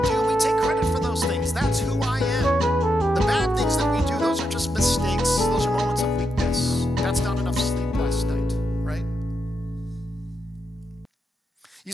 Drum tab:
HH |xxxxxxxx|xxxxxxxx|xxxxxxxx|xxxxxxxx|
SD |r--r--r-|--r--r--|r--r--r-|--r--r--|
BD |o--oo--o|o--oo--o|o--oo--o|o--oo--o|

HH |xxxxxxxx|--------|--------|
SD |r--r--r-|--------|--------|
BD |o--oo--o|--------|--------|